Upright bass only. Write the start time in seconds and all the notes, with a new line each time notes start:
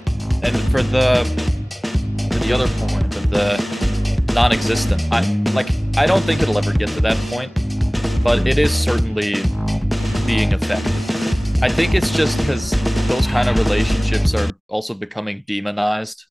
0.07 G#1
0.43 G#1
0.78 G#1
1.14 D#2
1.48 G#1
1.94 G#1
2.31 G#1
2.65 G#1
3.01 D#2
3.35 G#1
3.82 G#1
4.18 G#1
4.52 G#1
4.89 D#2
5.23 G#2
5.69 G#1
6.05 G#1
6.40 G#1
6.75 D#2
7.10 G#1
7.56 G#1
7.94 G#1
8.28 G#1
8.64 D#2
8.99 G#1
9.44 G#1
9.81 G#1
10.15 G#1
10.51 D#2
10.85 G#1
11.32 G#1
11.68 G#1
12.02 G#1
12.39 D#2
12.62 muted upright bass stroke
12.72 G#1
13.20 G#1
13.56 G#1
13.90 G#1
14.25 D#2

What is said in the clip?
And for the for the other point of the non-existent, I like I don't think it'll ever get to that point, but mm. it is certainly being affected. I think it's just because those kind of relationships are also becoming demonized.